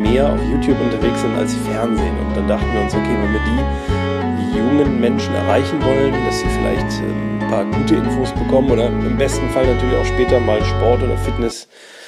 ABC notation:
X:1
M:6/8
L:1/16
Q:3/8=63
K:F#m
V:1 name="Mandolin"
A2 F2 G2 A4 A2 | G2 E2 F2 G4 G2 | A2 F2 G2 A4 A2 | A2 F2 G2 a4 a2 |
A2 F2 G2 A4 A2 | A2 F2 G2 A4 A2 |]
V:2 name="Cello"
A,2 B,2 C2 C2 B,2 A,2 | G,4 F2 E2 D2 C2 | C2 B,2 C2 A,2 C4 | E2 F4 G,6 |
A,2 B, C B,2 A,3 C E2 | F8- F2 z2 |]
V:3 name="Twelve-string acoustic guitar"
[A,CFG]2 [CFG]2 [A,CFG]2 [A,CFG]2 [A,CFG]2 [CFG]2 | [C,G,B,CF]2 [B,CF]2 [G,B,CF]2 [C,G,B,CF]2 [G,B,F]2 [B,CF]2 | [F,,C,F,A,FG]2 [F,A,FG]2 [F,A,FG]2 [F,,C,F,A,FG]2 [F,A,FG]2 [F,A,FG]2 | [A,,E,A,CEA]2 [A,CEA]2 [A,CEA]2 [A,,E,CE]2 [CE]2 [CE]2 |
[A,CFG]2 [CFG]2 [A,CFG]2 [A,CFG]2 [A,CFG]2 [CFG]2 | [F,,C,F,A,CF]2 [F,A,CF]2 [F,A,CF]2 [F,,C,F,A,CF]2 [F,A,CF]2 [F,A,CF]2 |]
V:4 name="Upright bass" clef=bass
A,,,4 A,,,2 A,,,6 | C,,4 C,,2 C,,6 | F,,4 F,,2 F,,6 | A,,,4 A,,,2 A,,,6 |
A,,,4 A,,,2 A,,,6 | F,,,4 F,,,2 F,,,6 |]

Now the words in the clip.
mehr auf YouTube unterwegs sind als Fernsehen. Und dann dachten wir uns, okay, wenn wir die, die jungen Menschen erreichen wollen, dass sie vielleicht ähm, ein paar gute Infos bekommen oder im besten Fall natürlich auch später mal Sport oder Fitness